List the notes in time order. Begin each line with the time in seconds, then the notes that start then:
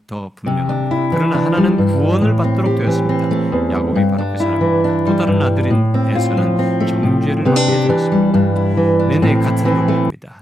0.46 C3
0.69 D4
0.91 E4
1.12 E3
1.35 D4
1.57 G3
1.78 G2
2.21 A2
2.44 C4
2.66 G4
2.87 E3
3.09 C4
3.31 A3
3.52 E2
3.96 G2
4.18 D4
4.40 E4
4.61 E3
4.84 D4
5.07 G3
5.27 G2
5.70 A2
5.94 C4
6.15 F4
6.37 F3
6.59 C4
6.80 A3
7.03 A2
7.45 C3 B3
7.56 D4
7.68 G4
7.89 E3 D4
8.12 G3
8.34 G2 D4
8.56 E4
8.77 E3
8.99 D4
9.22 A2 C4
9.44 E4
9.65 E3 C4
9.88 A3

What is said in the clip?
더 분명합니다. 그러나 하나는 구원을 받도록 되었습니다. 야곱이 바로 그 사람입니다. 또 다른 아들인 에서는 정죄를 받게 되었습니다. 내내 같은 논리입니다.